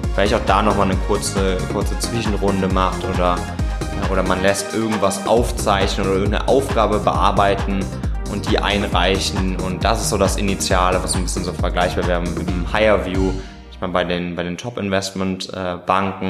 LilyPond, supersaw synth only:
\new Staff \with { instrumentName = "Supersaw synth" } { \time 4/4 \key bes \dorian \tempo 4 = 135 <des'' f''>8 <c'' ees''>8 <des'' f''>8 <bes' g''>8 <des'' bes''>8 r16 <des'' f''>4 r16 | <f'' aes''>8 <ees'' g''>8 <f'' aes''>8 <g'' bes''>8 <aes'' c'''>8 r16 <f'' aes''>4 r16 | <ees'' g''>8 <ees'' g''>8 <f'' aes''>8 <g'' bes''>8 <ees'' g''>8 r16 <ees'' g''>4 r16 | r1 |
r1 | r1 | r1 | f''16 r4 r16 f''8 r2 | }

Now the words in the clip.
vielleicht auch da nochmal eine kurze, kurze Zwischenrunde macht oder, oder man lässt irgendwas aufzeichnen oder irgendeine Aufgabe bearbeiten und die einreichen. Und das ist so das Initiale, was ein bisschen so vergleichbar wäre mit dem Higher View, ich meine bei den, bei den Top Investment äh,